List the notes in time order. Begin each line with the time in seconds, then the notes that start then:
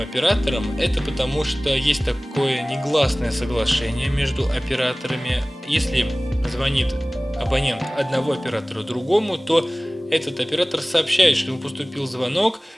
Already playing: G#3 A#3 C4 D#4 G4 G5 A#5 C6
0.17 closed hi-hat
0.30 G#1 G#3 A#3 B3, kick, closed hi-hat
0.35 D#4 G4
0.40 C4
0.52 closed hi-hat
0.64 closed hi-hat
0.86 kick, closed hi-hat
0.98 snare, closed hi-hat
1.20 closed hi-hat
1.32 A#1, closed hi-hat
1.56 closed hi-hat
1.68 G1, closed hi-hat
1.89 closed hi-hat
2.01 kick, closed hi-hat
2.23 closed hi-hat
2.35 G5, snare, closed hi-hat
2.57 F5, closed hi-hat
2.68 D#5, closed hi-hat
2.90 closed hi-hat
3.03 A#1 F3 A#3 D5 A5 C6, kick, closed hi-hat
3.07 C4 D4 A4
3.24 closed hi-hat
3.37 closed hi-hat
3.59 closed hi-hat
3.70 snare, closed hi-hat
3.92 closed hi-hat
4.05 C2, kick, closed hi-hat
4.28 closed hi-hat
4.40 A1, kick, closed hi-hat
4.62 closed hi-hat
4.74 closed hi-hat
4.97 closed hi-hat
5.09 snare, closed hi-hat
5.29 kick, closed hi-hat
5.42 closed hi-hat
5.63 closed hi-hat
5.74 A#1 F3 A#3 C4 D6, kick, closed hi-hat
5.78 D4 A#4
5.85 C5
5.98 closed hi-hat
6.10 closed hi-hat
6.32 kick, closed hi-hat
6.44 snare, closed hi-hat
6.65 closed hi-hat
6.78 C2 C5, kick, closed hi-hat
7.01 closed hi-hat
7.12 A1 D5, closed hi-hat
7.34 F5, closed hi-hat
7.46 G5, kick, closed hi-hat
7.68 closed hi-hat
7.80 A5, snare, closed hi-hat
8.01 A5, closed hi-hat
8.14 F3 A#3 C4 D4 A4, closed hi-hat
8.35 closed hi-hat
8.48 G#2 G3 C4 D5
8.82 C5
9.51 F4
9.86 G4
11.22 G#2 G3 C4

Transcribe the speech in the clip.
операторам, это потому что есть такое негласное соглашение между операторами. Если звонит абонент одного оператора другому, то этот оператор сообщает, что ему поступил звонок,